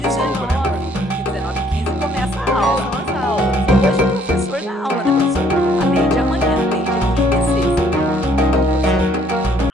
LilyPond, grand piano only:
\new Staff \with { instrumentName = "Grand piano" } { \time 4/4 \key bes \minor \tempo 4 = 198 << { <bes' des'' f'' bes''>8 <c'' c'''>8 r2. | r1 | <c'' c'''>8 <des'' aes'' bes'' des'''>8 r4. <aes' aes''>8 <ges' bes' ees'' ges''>4 | <ges' bes' c''>8 <ges' bes' c''>8 <ges' bes' c''>8 r8 <f' ges' bes'>8 r4. |
r8 <des des' des''>4 <ges ges' bes'>4 <ges ges' bes'>4 <ees ees' ees''>8 | <ees ees' ees''>4 <ees ees' ees''>8 <ges ges' bes'>4 <ges ges' bes'>4 <des des' des''>8~ | <des des' des''>8 <des des' des''>4 <ges ges' bes'>4 <ges ges' bes'>4 <ees ees' ees''>8 | <ees ees' ees''>4 <ees ees' ees''>8 <ges ges' bes'>4 <ges ges' bes'>4 <des des' des''>8 | } \\ { <aes c' des'>8 r4. <ges ees' f'>8 r4. | <bes ees' ges'>2 <ges ees' f'>2 | <aes c' des'>2 <ges ees' f'>4. r8 | r1 |
r1 | r1 | r1 | r1 | } >> }